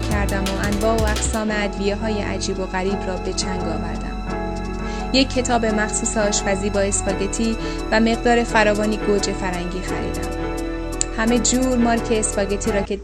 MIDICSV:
0, 0, Header, 1, 6, 480
1, 0, Start_track
1, 0, Key_signature, 3, "minor"
1, 0, Tempo, 348837
1, 157, Time_signature, 4, 2, 24, 8
1, 17686, End_track
2, 0, Start_track
2, 0, Title_t, "String section"
2, 0, Program_c, 0, 48
2, 0, Note_on_c, 0, 74, 79
2, 0, Note_on_c, 0, 81, 75
2, 0, Note_on_c, 0, 88, 91
2, 2021, Note_off_c, 0, 74, 0
2, 2021, Note_off_c, 0, 88, 0
2, 2022, Note_off_c, 0, 81, 0
2, 2078, Note_on_c, 0, 57, 73
2, 2078, Note_on_c, 0, 88, 82
2, 2079, Note_on_c, 0, 80, 67
2, 5880, Note_off_c, 0, 80, 0
2, 9703, Note_off_c, 0, 57, 0
2, 9755, Note_on_c, 0, 74, 72
2, 17381, Note_off_c, 0, 74, 0
2, 17383, Note_off_c, 0, 88, 0
2, 17436, Note_on_c, 0, 57, 74
2, 17436, Note_on_c, 0, 80, 67
2, 17437, Note_on_c, 0, 88, 83
2, 17686, Note_off_c, 0, 57, 0
2, 17686, Note_off_c, 0, 80, 0
2, 17686, Note_off_c, 0, 88, 0
2, 17686, End_track
3, 0, Start_track
3, 0, Title_t, "Felt piano"
3, 0, Program_c, 1, 0
3, 0, Control_c, 1, 64, 127
3, 0, Note_on_c, 1, 64, 84
3, 0, Note_on_c, 1, 66, 78
3, 0, Note_on_c, 1, 78, 77
3, 156, Note_off_c, 1, 78, 0
3, 156, Note_on_c, 1, 78, 85
3, 373, Note_off_c, 1, 78, 0
3, 636, Note_off_c, 1, 64, 0
3, 636, Note_on_c, 1, 64, 71
3, 853, Note_off_c, 1, 64, 0
3, 1116, Note_off_c, 1, 66, 0
3, 1116, Note_on_c, 1, 66, 83
3, 1333, Note_off_c, 1, 66, 0
3, 1596, Note_on_c, 1, 78, 74
3, 1813, Note_off_c, 1, 78, 0
3, 2077, Note_on_c, 1, 66, 78
3, 2097, Control_c, 1, 64, 0
3, 2293, Note_off_c, 1, 66, 0
3, 2350, Control_c, 1, 64, 127
3, 2556, Note_on_c, 1, 78, 69
3, 2773, Note_off_c, 1, 78, 0
3, 3037, Note_on_c, 1, 64, 75
3, 3254, Note_off_c, 1, 64, 0
3, 3517, Note_on_c, 1, 66, 65
3, 3733, Note_off_c, 1, 66, 0
3, 3997, Note_on_c, 1, 78, 80
3, 4213, Note_off_c, 1, 78, 0
3, 4477, Note_on_c, 1, 64, 69
3, 4694, Note_off_c, 1, 64, 0
3, 4957, Note_on_c, 1, 66, 74
3, 5173, Note_off_c, 1, 66, 0
3, 5437, Note_on_c, 1, 78, 69
3, 5653, Note_off_c, 1, 78, 0
3, 5917, Note_on_c, 1, 64, 77
3, 6133, Note_off_c, 1, 64, 0
3, 6397, Note_on_c, 1, 66, 71
3, 6613, Note_off_c, 1, 66, 0
3, 6877, Note_on_c, 1, 78, 76
3, 7094, Note_off_c, 1, 78, 0
3, 7356, Note_on_c, 1, 64, 66
3, 7573, Note_off_c, 1, 64, 0
3, 7836, Note_on_c, 1, 66, 82
3, 8053, Note_off_c, 1, 66, 0
3, 8316, Note_on_c, 1, 78, 69
3, 8533, Note_off_c, 1, 78, 0
3, 8796, Note_on_c, 1, 64, 71
3, 9013, Note_off_c, 1, 64, 0
3, 9275, Note_on_c, 1, 78, 91
3, 9492, Note_off_c, 1, 78, 0
3, 9518, Note_on_c, 1, 66, 74
3, 9746, Note_off_c, 1, 66, 0
3, 9757, Note_on_c, 1, 78, 81
3, 9772, Control_c, 1, 64, 0
3, 9973, Note_off_c, 1, 78, 0
3, 10051, Control_c, 1, 64, 127
3, 10239, Note_on_c, 1, 64, 68
3, 10454, Note_off_c, 1, 64, 0
3, 10717, Note_on_c, 1, 66, 72
3, 10933, Note_off_c, 1, 66, 0
3, 11198, Note_on_c, 1, 78, 70
3, 11414, Note_off_c, 1, 78, 0
3, 11679, Note_on_c, 1, 64, 79
3, 11895, Note_off_c, 1, 64, 0
3, 12158, Note_on_c, 1, 66, 71
3, 12374, Note_off_c, 1, 66, 0
3, 12639, Note_on_c, 1, 78, 77
3, 12854, Note_off_c, 1, 78, 0
3, 13118, Note_on_c, 1, 64, 68
3, 13334, Note_off_c, 1, 64, 0
3, 13597, Note_on_c, 1, 66, 80
3, 13813, Note_off_c, 1, 66, 0
3, 14077, Note_on_c, 1, 78, 73
3, 14293, Note_off_c, 1, 78, 0
3, 14558, Note_on_c, 1, 64, 80
3, 14774, Note_off_c, 1, 64, 0
3, 15037, Note_on_c, 1, 66, 69
3, 15254, Note_off_c, 1, 66, 0
3, 15517, Note_on_c, 1, 78, 79
3, 15733, Note_off_c, 1, 78, 0
3, 15997, Note_on_c, 1, 64, 69
3, 16214, Note_off_c, 1, 64, 0
3, 16477, Note_on_c, 1, 66, 77
3, 16693, Note_off_c, 1, 66, 0
3, 16956, Note_on_c, 1, 69, 67
3, 17185, Note_off_c, 1, 69, 0
3, 17438, Note_on_c, 1, 66, 77
3, 17454, Control_c, 1, 64, 0
3, 17654, Note_off_c, 1, 66, 0
3, 17686, End_track
4, 0, Start_track
4, 0, Title_t, "Grand piano"
4, 0, Program_c, 2, 0
4, 0, Control_c, 2, 64, 127
4, 0, Note_on_c, 2, 52, 83
4, 0, Note_on_c, 2, 59, 75
4, 0, Note_on_c, 2, 62, 74
4, 0, Note_on_c, 2, 69, 91
4, 115, Note_off_c, 2, 52, 0
4, 115, Note_on_c, 2, 52, 76
4, 143, Note_off_c, 2, 59, 0
4, 143, Note_on_c, 2, 59, 68
4, 149, Note_off_c, 2, 69, 0
4, 170, Note_off_c, 2, 62, 0
4, 170, Note_on_c, 2, 62, 73
4, 197, Note_on_c, 2, 69, 80
4, 828, Note_off_c, 2, 52, 0
4, 842, Note_off_c, 2, 59, 0
4, 855, Note_off_c, 2, 62, 0
4, 857, Note_on_c, 2, 52, 86
4, 869, Note_off_c, 2, 69, 0
4, 870, Note_on_c, 2, 59, 79
4, 885, Note_on_c, 2, 62, 78
4, 898, Note_on_c, 2, 69, 92
4, 1057, Note_off_c, 2, 52, 0
4, 1077, Note_on_c, 2, 52, 73
4, 1085, Note_off_c, 2, 59, 0
4, 1093, Note_off_c, 2, 62, 0
4, 1099, Note_off_c, 2, 69, 0
4, 1106, Note_on_c, 2, 59, 66
4, 1132, Note_on_c, 2, 62, 65
4, 1159, Note_on_c, 2, 69, 80
4, 2029, Note_off_c, 2, 52, 0
4, 2038, Note_on_c, 2, 54, 83
4, 2043, Note_off_c, 2, 59, 0
4, 2056, Note_off_c, 2, 62, 0
4, 2064, Note_on_c, 2, 57, 73
4, 2070, Note_off_c, 2, 69, 0
4, 2092, Note_on_c, 2, 64, 74
4, 2097, Control_c, 2, 64, 0
4, 2119, Note_on_c, 2, 68, 91
4, 2369, Control_c, 2, 64, 127
4, 2736, Note_off_c, 2, 54, 0
4, 2757, Note_on_c, 2, 54, 74
4, 2762, Note_off_c, 2, 57, 0
4, 2776, Note_off_c, 2, 64, 0
4, 2784, Note_on_c, 2, 57, 72
4, 2790, Note_off_c, 2, 68, 0
4, 2812, Note_on_c, 2, 64, 70
4, 2839, Note_on_c, 2, 68, 83
4, 3935, Note_off_c, 2, 54, 0
4, 3956, Note_on_c, 2, 54, 69
4, 3962, Note_off_c, 2, 57, 0
4, 3976, Note_off_c, 2, 64, 0
4, 3984, Note_on_c, 2, 57, 62
4, 3990, Note_off_c, 2, 68, 0
4, 4010, Note_on_c, 2, 64, 62
4, 4038, Note_on_c, 2, 68, 79
4, 4668, Note_off_c, 2, 54, 0
4, 4682, Note_off_c, 2, 57, 0
4, 4695, Note_off_c, 2, 64, 0
4, 4695, Note_on_c, 2, 54, 77
4, 4709, Note_off_c, 2, 68, 0
4, 4709, Note_on_c, 2, 57, 68
4, 4722, Note_on_c, 2, 64, 72
4, 4735, Note_on_c, 2, 68, 91
4, 4894, Note_off_c, 2, 54, 0
4, 4915, Note_on_c, 2, 54, 68
4, 4922, Note_off_c, 2, 57, 0
4, 4931, Note_off_c, 2, 64, 0
4, 4938, Note_off_c, 2, 68, 0
4, 4942, Note_on_c, 2, 57, 60
4, 4970, Note_on_c, 2, 64, 62
4, 4997, Note_on_c, 2, 68, 71
4, 5854, Note_off_c, 2, 54, 0
4, 5875, Note_on_c, 2, 54, 84
4, 5881, Note_off_c, 2, 57, 0
4, 5895, Note_off_c, 2, 64, 0
4, 5902, Note_on_c, 2, 57, 79
4, 5909, Note_off_c, 2, 68, 0
4, 5930, Note_on_c, 2, 64, 76
4, 5957, Note_on_c, 2, 68, 93
4, 6576, Note_off_c, 2, 54, 0
4, 6597, Note_on_c, 2, 54, 75
4, 6602, Note_off_c, 2, 57, 0
4, 6615, Note_off_c, 2, 64, 0
4, 6624, Note_on_c, 2, 57, 69
4, 6628, Note_off_c, 2, 68, 0
4, 6651, Note_on_c, 2, 64, 67
4, 6678, Note_on_c, 2, 68, 83
4, 7775, Note_off_c, 2, 54, 0
4, 7796, Note_on_c, 2, 54, 70
4, 7802, Note_off_c, 2, 57, 0
4, 7816, Note_off_c, 2, 64, 0
4, 7823, Note_on_c, 2, 57, 66
4, 7829, Note_off_c, 2, 68, 0
4, 7851, Note_on_c, 2, 64, 65
4, 7878, Note_on_c, 2, 68, 80
4, 8508, Note_off_c, 2, 54, 0
4, 8522, Note_off_c, 2, 57, 0
4, 8536, Note_off_c, 2, 64, 0
4, 8536, Note_on_c, 2, 54, 77
4, 8549, Note_off_c, 2, 68, 0
4, 8550, Note_on_c, 2, 57, 71
4, 8563, Note_on_c, 2, 64, 71
4, 8576, Note_on_c, 2, 68, 86
4, 8734, Note_off_c, 2, 54, 0
4, 8755, Note_on_c, 2, 54, 64
4, 8761, Note_off_c, 2, 57, 0
4, 8772, Note_off_c, 2, 64, 0
4, 8778, Note_off_c, 2, 68, 0
4, 8782, Note_on_c, 2, 57, 61
4, 8809, Note_on_c, 2, 64, 60
4, 8836, Note_on_c, 2, 68, 75
4, 9708, Note_off_c, 2, 54, 0
4, 9715, Note_on_c, 2, 52, 82
4, 9721, Note_off_c, 2, 57, 0
4, 9735, Note_off_c, 2, 64, 0
4, 9743, Note_on_c, 2, 59, 77
4, 9748, Note_off_c, 2, 68, 0
4, 9770, Note_on_c, 2, 62, 78
4, 9773, Control_c, 2, 64, 0
4, 9797, Note_on_c, 2, 69, 92
4, 10034, Control_c, 2, 64, 127
4, 10414, Note_off_c, 2, 52, 0
4, 10435, Note_on_c, 2, 52, 76
4, 10442, Note_off_c, 2, 59, 0
4, 10455, Note_off_c, 2, 62, 0
4, 10462, Note_on_c, 2, 59, 65
4, 10469, Note_off_c, 2, 69, 0
4, 10489, Note_on_c, 2, 62, 70
4, 10516, Note_on_c, 2, 69, 83
4, 11615, Note_off_c, 2, 52, 0
4, 11636, Note_on_c, 2, 52, 73
4, 11641, Note_off_c, 2, 59, 0
4, 11655, Note_off_c, 2, 62, 0
4, 11664, Note_on_c, 2, 59, 64
4, 11668, Note_off_c, 2, 69, 0
4, 11691, Note_on_c, 2, 62, 62
4, 11719, Note_on_c, 2, 69, 80
4, 12348, Note_off_c, 2, 52, 0
4, 12362, Note_off_c, 2, 59, 0
4, 12374, Note_on_c, 2, 52, 80
4, 12376, Note_off_c, 2, 62, 0
4, 12387, Note_on_c, 2, 59, 70
4, 12390, Note_off_c, 2, 69, 0
4, 12401, Note_on_c, 2, 62, 72
4, 12415, Note_on_c, 2, 69, 88
4, 12575, Note_off_c, 2, 52, 0
4, 12596, Note_on_c, 2, 52, 68
4, 12601, Note_off_c, 2, 59, 0
4, 12611, Note_off_c, 2, 62, 0
4, 12618, Note_off_c, 2, 69, 0
4, 12622, Note_on_c, 2, 59, 61
4, 12649, Note_on_c, 2, 62, 62
4, 12677, Note_on_c, 2, 69, 77
4, 13535, Note_off_c, 2, 52, 0
4, 13555, Note_on_c, 2, 52, 82
4, 13561, Note_off_c, 2, 59, 0
4, 13575, Note_off_c, 2, 62, 0
4, 13582, Note_on_c, 2, 59, 75
4, 13589, Note_off_c, 2, 69, 0
4, 13609, Note_on_c, 2, 62, 75
4, 13637, Note_on_c, 2, 69, 86
4, 14255, Note_off_c, 2, 52, 0
4, 14276, Note_on_c, 2, 52, 81
4, 14281, Note_off_c, 2, 59, 0
4, 14295, Note_off_c, 2, 62, 0
4, 14303, Note_on_c, 2, 59, 73
4, 14309, Note_off_c, 2, 69, 0
4, 14330, Note_on_c, 2, 62, 66
4, 14357, Note_on_c, 2, 69, 84
4, 15454, Note_off_c, 2, 52, 0
4, 15475, Note_on_c, 2, 52, 70
4, 15482, Note_off_c, 2, 59, 0
4, 15495, Note_off_c, 2, 62, 0
4, 15503, Note_on_c, 2, 59, 62
4, 15509, Note_off_c, 2, 69, 0
4, 15529, Note_on_c, 2, 62, 65
4, 15557, Note_on_c, 2, 69, 80
4, 16188, Note_off_c, 2, 52, 0
4, 16202, Note_off_c, 2, 59, 0
4, 16214, Note_on_c, 2, 52, 75
4, 16215, Note_off_c, 2, 62, 0
4, 16229, Note_off_c, 2, 69, 0
4, 16229, Note_on_c, 2, 59, 70
4, 16243, Note_on_c, 2, 62, 72
4, 16256, Note_on_c, 2, 69, 85
4, 16416, Note_off_c, 2, 52, 0
4, 16437, Note_on_c, 2, 52, 64
4, 16443, Note_off_c, 2, 59, 0
4, 16452, Note_off_c, 2, 62, 0
4, 16458, Note_off_c, 2, 69, 0
4, 16464, Note_on_c, 2, 59, 63
4, 16491, Note_on_c, 2, 62, 62
4, 16519, Note_on_c, 2, 69, 74
4, 17389, Note_off_c, 2, 52, 0
4, 17396, Note_on_c, 2, 54, 79
4, 17402, Note_off_c, 2, 59, 0
4, 17416, Note_off_c, 2, 62, 0
4, 17425, Note_on_c, 2, 57, 76
4, 17430, Note_off_c, 2, 69, 0
4, 17451, Note_on_c, 2, 64, 77
4, 17454, Control_c, 2, 64, 0
4, 17478, Note_on_c, 2, 68, 94
4, 17684, Control_c, 2, 64, 127
4, 17686, Note_off_c, 2, 54, 0
4, 17686, Note_off_c, 2, 57, 0
4, 17686, Note_off_c, 2, 64, 0
4, 17686, Note_off_c, 2, 68, 0
4, 17686, End_track
5, 0, Start_track
5, 0, Title_t, "Detuned saw bass"
5, 0, Program_c, 3, 39
5, 0, Note_on_c, 3, 33, 106
5, 979, Note_off_c, 3, 33, 0
5, 997, Note_on_c, 3, 28, 98
5, 1356, Note_on_c, 3, 35, 99
5, 1377, Note_off_c, 3, 28, 0
5, 1818, Note_off_c, 3, 35, 0
5, 2076, Note_on_c, 3, 30, 89
5, 9733, Note_off_c, 3, 30, 0
5, 9754, Note_on_c, 3, 28, 83
5, 17412, Note_off_c, 3, 28, 0
5, 17436, Note_on_c, 3, 30, 86
5, 17686, Note_off_c, 3, 30, 0
5, 17686, End_track
6, 0, Start_track
6, 0, Title_t, "Drums"
6, 38, Note_on_c, 9, 38, 57
6, 38, Note_on_c, 9, 40, 33
6, 154, Note_on_c, 9, 42, 84
6, 155, Note_off_c, 9, 42, 0
6, 155, Note_on_c, 9, 42, 83
6, 157, Note_on_c, 9, 36, 108
6, 176, Note_off_c, 9, 38, 0
6, 176, Note_off_c, 9, 40, 0
6, 293, Note_off_c, 9, 42, 0
6, 295, Note_off_c, 9, 36, 0
6, 394, Note_on_c, 9, 42, 66
6, 395, Note_off_c, 9, 42, 0
6, 395, Note_on_c, 9, 42, 98
6, 533, Note_off_c, 9, 42, 0
6, 635, Note_on_c, 9, 38, 120
6, 635, Note_on_c, 9, 42, 85
6, 757, Note_off_c, 9, 38, 0
6, 757, Note_on_c, 9, 38, 42
6, 773, Note_off_c, 9, 42, 0
6, 874, Note_off_c, 9, 38, 0
6, 874, Note_on_c, 9, 38, 107
6, 874, Note_on_c, 9, 42, 79
6, 876, Note_off_c, 9, 42, 0
6, 876, Note_on_c, 9, 40, 30
6, 876, Note_on_c, 9, 42, 95
6, 877, Note_on_c, 9, 36, 64
6, 995, Note_off_c, 9, 38, 0
6, 995, Note_off_c, 9, 42, 0
6, 995, Note_on_c, 9, 38, 105
6, 995, Note_on_c, 9, 42, 84
6, 1014, Note_off_c, 9, 36, 0
6, 1014, Note_off_c, 9, 40, 0
6, 1113, Note_off_c, 9, 42, 0
6, 1113, Note_on_c, 9, 42, 88
6, 1116, Note_off_c, 9, 42, 0
6, 1116, Note_on_c, 9, 42, 79
6, 1132, Note_off_c, 9, 38, 0
6, 1253, Note_off_c, 9, 42, 0
6, 1354, Note_on_c, 9, 38, 105
6, 1354, Note_on_c, 9, 42, 78
6, 1355, Note_off_c, 9, 42, 0
6, 1355, Note_on_c, 9, 42, 92
6, 1357, Note_on_c, 9, 36, 100
6, 1477, Note_off_c, 9, 38, 0
6, 1477, Note_off_c, 9, 42, 0
6, 1477, Note_on_c, 9, 38, 104
6, 1477, Note_on_c, 9, 42, 83
6, 1480, Note_off_c, 9, 38, 0
6, 1480, Note_on_c, 9, 38, 38
6, 1480, Note_on_c, 9, 40, 34
6, 1494, Note_off_c, 9, 36, 0
6, 1595, Note_off_c, 9, 38, 0
6, 1595, Note_off_c, 9, 42, 0
6, 1595, Note_on_c, 9, 38, 117
6, 1595, Note_on_c, 9, 42, 84
6, 1596, Note_off_c, 9, 38, 0
6, 1596, Note_off_c, 9, 42, 0
6, 1596, Note_on_c, 9, 38, 100
6, 1596, Note_on_c, 9, 42, 75
6, 1617, Note_off_c, 9, 40, 0
6, 1718, Note_on_c, 9, 40, 55
6, 1719, Note_on_c, 9, 36, 61
6, 1733, Note_off_c, 9, 38, 0
6, 1733, Note_off_c, 9, 42, 0
6, 1836, Note_on_c, 9, 42, 100
6, 1856, Note_off_c, 9, 36, 0
6, 1856, Note_off_c, 9, 40, 0
6, 1974, Note_off_c, 9, 42, 0
6, 2076, Note_on_c, 9, 82, 43
6, 2213, Note_off_c, 9, 82, 0
6, 2437, Note_on_c, 9, 82, 56
6, 2555, Note_off_c, 9, 82, 0
6, 2555, Note_on_c, 9, 82, 49
6, 2678, Note_off_c, 9, 82, 0
6, 2678, Note_on_c, 9, 82, 25
6, 2815, Note_off_c, 9, 82, 0
6, 3036, Note_on_c, 9, 82, 45
6, 3173, Note_off_c, 9, 82, 0
6, 3515, Note_on_c, 9, 82, 44
6, 3652, Note_off_c, 9, 82, 0
6, 3995, Note_on_c, 9, 82, 42
6, 4133, Note_off_c, 9, 82, 0
6, 4357, Note_on_c, 9, 82, 53
6, 4476, Note_off_c, 9, 82, 0
6, 4476, Note_on_c, 9, 82, 46
6, 4597, Note_off_c, 9, 82, 0
6, 4597, Note_on_c, 9, 82, 25
6, 4735, Note_off_c, 9, 82, 0
6, 4955, Note_on_c, 9, 82, 44
6, 5093, Note_off_c, 9, 82, 0
6, 5436, Note_on_c, 9, 82, 43
6, 5573, Note_off_c, 9, 82, 0
6, 5916, Note_on_c, 9, 82, 43
6, 6054, Note_off_c, 9, 82, 0
6, 6277, Note_on_c, 9, 82, 51
6, 6395, Note_off_c, 9, 82, 0
6, 6395, Note_on_c, 9, 82, 46
6, 6517, Note_off_c, 9, 82, 0
6, 6517, Note_on_c, 9, 82, 24
6, 6654, Note_off_c, 9, 82, 0
6, 6875, Note_on_c, 9, 82, 43
6, 7012, Note_off_c, 9, 82, 0
6, 7356, Note_on_c, 9, 82, 45
6, 7493, Note_off_c, 9, 82, 0
6, 7836, Note_on_c, 9, 82, 43
6, 7973, Note_off_c, 9, 82, 0
6, 8197, Note_on_c, 9, 82, 55
6, 8316, Note_off_c, 9, 82, 0
6, 8316, Note_on_c, 9, 82, 48
6, 8437, Note_off_c, 9, 82, 0
6, 8437, Note_on_c, 9, 82, 25
6, 8575, Note_off_c, 9, 82, 0
6, 8796, Note_on_c, 9, 82, 45
6, 8934, Note_off_c, 9, 82, 0
6, 9277, Note_on_c, 9, 82, 44
6, 9414, Note_off_c, 9, 82, 0
6, 9516, Note_on_c, 9, 82, 25
6, 9654, Note_off_c, 9, 82, 0
6, 9756, Note_on_c, 9, 82, 46
6, 9894, Note_off_c, 9, 82, 0
6, 10117, Note_on_c, 9, 82, 55
6, 10236, Note_off_c, 9, 82, 0
6, 10236, Note_on_c, 9, 82, 51
6, 10359, Note_off_c, 9, 82, 0
6, 10359, Note_on_c, 9, 82, 26
6, 10496, Note_off_c, 9, 82, 0
6, 10716, Note_on_c, 9, 82, 45
6, 10854, Note_off_c, 9, 82, 0
6, 11196, Note_on_c, 9, 82, 46
6, 11334, Note_off_c, 9, 82, 0
6, 11676, Note_on_c, 9, 82, 46
6, 11813, Note_off_c, 9, 82, 0
6, 12038, Note_on_c, 9, 82, 58
6, 12157, Note_off_c, 9, 82, 0
6, 12157, Note_on_c, 9, 82, 52
6, 12278, Note_off_c, 9, 82, 0
6, 12278, Note_on_c, 9, 82, 27
6, 12416, Note_off_c, 9, 82, 0
6, 12638, Note_on_c, 9, 82, 48
6, 12775, Note_off_c, 9, 82, 0
6, 13117, Note_on_c, 9, 82, 48
6, 13254, Note_off_c, 9, 82, 0
6, 13596, Note_on_c, 9, 82, 49
6, 13734, Note_off_c, 9, 82, 0
6, 13959, Note_on_c, 9, 82, 60
6, 14077, Note_off_c, 9, 82, 0
6, 14077, Note_on_c, 9, 82, 51
6, 14199, Note_off_c, 9, 82, 0
6, 14199, Note_on_c, 9, 82, 28
6, 14337, Note_off_c, 9, 82, 0
6, 14556, Note_on_c, 9, 82, 46
6, 14694, Note_off_c, 9, 82, 0
6, 15036, Note_on_c, 9, 82, 49
6, 15174, Note_off_c, 9, 82, 0
6, 15515, Note_on_c, 9, 82, 48
6, 15637, Note_off_c, 9, 82, 0
6, 15637, Note_on_c, 9, 82, 28
6, 15775, Note_off_c, 9, 82, 0
6, 15878, Note_on_c, 9, 82, 60
6, 15996, Note_off_c, 9, 82, 0
6, 15996, Note_on_c, 9, 82, 52
6, 16117, Note_off_c, 9, 82, 0
6, 16117, Note_on_c, 9, 82, 26
6, 16255, Note_off_c, 9, 82, 0
6, 16475, Note_on_c, 9, 82, 47
6, 16613, Note_off_c, 9, 82, 0
6, 16715, Note_on_c, 9, 82, 26
6, 16853, Note_off_c, 9, 82, 0
6, 16955, Note_on_c, 9, 82, 47
6, 17093, Note_off_c, 9, 82, 0
6, 17195, Note_on_c, 9, 82, 25
6, 17332, Note_off_c, 9, 82, 0
6, 17436, Note_on_c, 9, 82, 44
6, 17574, Note_off_c, 9, 82, 0
6, 17686, End_track
0, 0, End_of_file